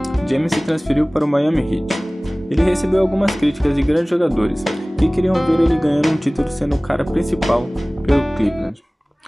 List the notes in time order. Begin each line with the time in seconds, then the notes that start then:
Already playing: F#1 F#3 A3 C4 E4 F#4
0.14 D4, kick, shaker
0.51 finger snap, snare, closed hi-hat
0.85 F#1 E4, shaker
1.20 closed hi-hat
1.52 G1 F#3 A3 C4, shaker
1.57 E4 A4
1.89 finger snap, snare, closed hi-hat
2.23 F#1, snare, shaker
2.55 E1 G3 B3 D4, kick, closed hi-hat
2.60 E4 F#4
2.92 E4, shaker
3.27 finger snap, snare, closed hi-hat
3.60 F#1 D4, kick, shaker
3.82 kick
3.96 closed hi-hat
4.27 E1 G3 B3 D4, closed hi-hat, shaker
4.32 E4 F#4
4.65 finger snap, snare, closed hi-hat
4.96 F#1 C3 F#3 A3, kick, shaker
5.01 E4 F#4
5.34 C4, closed hi-hat
5.66 B3, kick, closed hi-hat, shaker
6.03 finger snap, snare, closed hi-hat
6.37 E1 B3, shaker
6.71 F#1, kick, closed hi-hat
7.03 E1 F#3 A3 C4, closed hi-hat, shaker
7.08 E4 A4
7.41 F#1, finger snap, snare, closed hi-hat
7.75 E1, snare, shaker
7.96 D#1
8.07 E1 G3 B3 D4, kick, closed hi-hat
8.12 E4 F4
8.20 F#4
8.44 E4, shaker